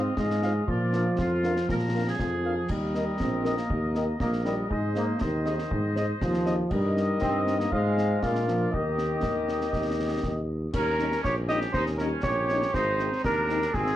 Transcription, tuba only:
0.18 G#2
0.69 A#2
1.19 F2
1.70 A#2
2.20 F2
2.70 D#2
3.20 A#1
3.71 D#2
4.21 A#1
4.71 G#2
5.21 D#2
5.72 G#2
6.21 D#2
6.72 G2
7.23 G2
7.72 G#2
8.23 A#2
8.73 D#2
9.24 D#2
9.74 D#2
10.24 D#2
10.75 D#2
11.25 A#1
11.75 D#2
12.24 A#1
12.74 G#1
13.25 D#2
13.75 G#1

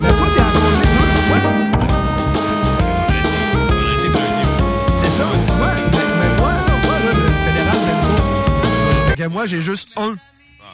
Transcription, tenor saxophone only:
0.02 A#4
0.10 G#4
0.75 F#4
0.85 G4
1.93 D#4
2.38 D#4
2.80 F4
3.11 G4
3.55 A#4
3.71 G#4
4.15 F4
4.44 D#4
4.60 C#4
5.50 D4
5.96 D4
6.41 F4
6.57 F#4
6.68 G4
7.14 G#4
7.29 G4
7.74 F4
8.04 D#4
8.20 C#4
8.65 C#5
9.09 C5

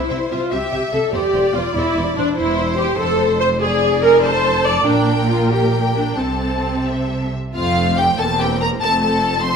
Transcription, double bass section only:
0.11 C2
0.32 C2
0.52 C2
0.73 C2
0.93 C2
1.14 E1
1.34 E1
1.55 E1
1.75 E1
1.97 E1
2.17 E1
2.37 E1
2.99 F1
4.86 A#1
6.18 C2
7.55 F1
8.19 E1
8.82 F1

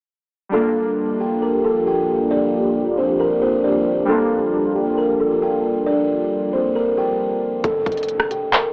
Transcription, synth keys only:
0.49 G3 D4
0.53 A#3 F4
4.05 G3 D4
4.09 A#3 F4

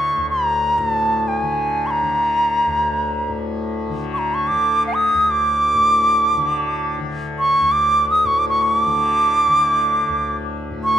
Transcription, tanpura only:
Already playing: D2 A2 D3
0.17 D2
0.78 A2
1.42 D3
2.03 D3
2.66 D2
3.28 A2
3.89 D3
4.51 D3
5.14 D2
5.75 A2
6.37 D3
6.99 D3
7.61 D2
8.24 A2
8.85 D3
9.47 D3
10.09 D2
10.70 A2

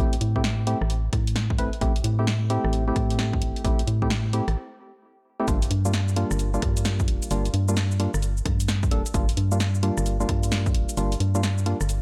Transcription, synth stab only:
0.00 A3 C4 E4 G4
0.36 A3 C4 E4 G4
0.67 A3 C4 E4 G4
1.58 A3 C4 E4 B4
1.81 A3 C4 E4 G4
2.19 A3 C4 E4 G4
2.50 A3 C4 E4 G4
2.88 A3 C4 E4 G4
3.64 A3 C4 E4 G4
4.02 A3 C4 E4 G4
4.33 A3 C4 E4 G4
5.40 A3 C4 E4 G4
5.48 G3 A#3 D4 F4
5.85 G3 A#3 D4 F4
6.16 G3 A#3 D4 F4
6.54 G3 A#3 D4 F4
7.31 G3 A#3 D4 F4
7.68 G3 A#3 D4 F4
8.00 G3 A#3 D4 F4
8.91 G3 A#3 D4 A4
9.14 G3 A#3 D4 F4
9.52 G3 A#3 D4 F4
9.83 G3 A#3 D4 F4
10.20 G3 A#3 D4 F4
10.97 G3 A#3 D4 F4
11.35 G3 A#3 D4 F4
11.66 G3 A#3 D4 F4

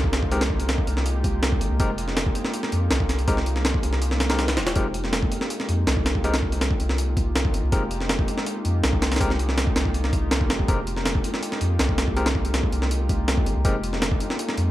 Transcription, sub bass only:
Already playing: C2
0.87 C2
1.61 G#1
1.71 C2
1.80 F1
2.72 F2
2.91 C2
3.84 C2
4.58 D#1
4.76 F1
5.69 F2
5.87 C2
6.80 C2
7.54 G#1
7.63 C2
7.72 F1
8.65 F2
8.84 C2
9.76 C2
10.50 D#1
10.68 F1
11.61 F2
11.80 C2
12.72 C2
13.46 G#1
13.56 C2
13.65 F1
14.57 F2

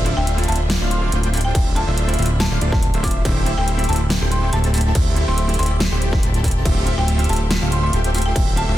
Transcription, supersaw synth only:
Already playing: A3 D4 F4 C5 E5
0.17 A3 D4 F4 C5 E5
0.48 A3 D4 F4 C5 E5
0.81 A3 D4 F4 C5 F5
1.12 A3 D4 F4 C5 G5
1.55 A3 D4 F4 C5 E5
1.87 A3 D4 F4 C5 E5
2.19 A3 D4 F4 C5 E5
2.51 A3 D4 F4 C5 F5
2.61 A3 D4 F4 C5 D5
2.94 A3 D4 F4 C5 E5
3.25 A3 E4 G4 C5 E5
3.58 A3 E4 G4 C5 E5
3.89 A3 E4 G4 C5 E5
4.21 A3 E4 G4 C5 G5
4.53 A3 E4 G4 C5 A5
4.95 A3 E4 G4 C5 E5
5.28 A3 E4 G4 C5 E5
5.59 A3 E4 G4 C5 E5
5.92 A3 E4 G4 C5 G5
6.23 A3 E4 G4 C5 A5
6.66 A3 F4 G4 C5 E5
6.98 A3 F4 G4 C5 E5
7.29 A3 F4 G4 C5 E5
7.62 A3 F4 G4 C5 F5
7.93 A3 F4 G4 C5 G5
8.36 A3 F4 G4 C5 E5
8.68 A3 F4 G4 C5 E5

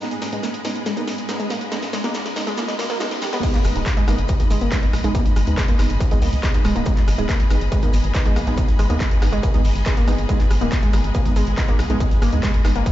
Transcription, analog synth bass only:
3.65 G#1
3.76 D#1
4.08 G#1
4.18 G#1
4.40 G#1
4.51 G#1
4.61 G#1
4.93 B1
5.04 B1
5.36 G#1
5.47 D#2
5.79 G#1
5.90 G#1
6.11 C#2
6.22 C#2
6.33 C#2
6.65 D#1
6.76 D#1
7.08 G#1
7.19 D#1
7.51 G#1
7.61 G#1
7.83 G#1
7.93 G#1
8.04 G#1
8.36 B1
8.47 B1
8.79 G#1
8.90 D#2
9.22 G#1
9.33 G#1
9.54 C#2
9.65 G#1
9.76 G#1
10.08 G#1
10.18 G#1
10.51 G#1
10.61 D#1
10.93 G#1
11.04 G#1
11.26 G#1
11.36 G#1
11.47 G#1
11.79 B1
11.90 B1
12.22 G#1
12.33 D#2
12.65 G#1
12.76 G#1

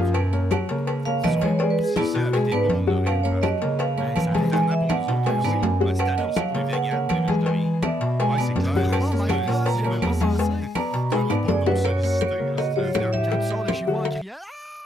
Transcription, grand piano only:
Already playing: F3 F4 F5
0.33 A#3 A#4 C#5
0.51 F#3 F#4 F#5
0.70 A#3 A#4 C#5
1.07 A#3 A#4 C#5
1.42 G#3 G#4 G#5
1.61 G#3 G#4 G#5
1.98 B3 B4 D5
2.35 G#3 G#4 G#5
2.52 B3 B4 D5
2.87 F#3 F#4 F#5
3.25 A#3 A#4 C#5
3.43 F#3 F#4 F#5
3.62 A#3 A#4 C#5
3.97 A#3 A#4 C#5
4.34 G#3 G#4 G#5
4.53 G#3 G#4 G#5
4.89 B3 B4 D5
5.27 G#3 G#4 G#5
5.44 B3 B4 D5
5.80 F#3 F#4 F#5
6.18 A#3 A#4 C#5
6.36 F#3 F#4 F#5
6.55 A#3 A#4 C#5
6.92 A#3 A#4 C#5
7.29 G#3 G#4 G#5
7.47 G#3 G#4 G#5
7.84 B3 B4 D5
8.20 G#3 G#4 G#5
8.39 B3 B4 D5
8.76 F#3 F#4 F#5
9.13 A#3 A#4 C#5
9.30 F#3 F#4 F#5
9.48 A#3 A#4 C#5
9.85 A#3 A#4 C#5
10.21 G#3 G#4 G#5
10.39 G#3 G#4 G#5
10.76 B3 B4 D5
11.12 G#3 G#4 G#5
11.30 B3 B4 D5
11.67 F#3 F#4 F#5
12.04 A#3 A#4 C#5
12.40 A#3 A#4 C#5
12.77 F#3 F#4 F#5
12.94 F#3 F#4 F#5
13.32 G3 G4 G5
13.68 C4 C5 E5
13.87 F#3 F#4 F#5

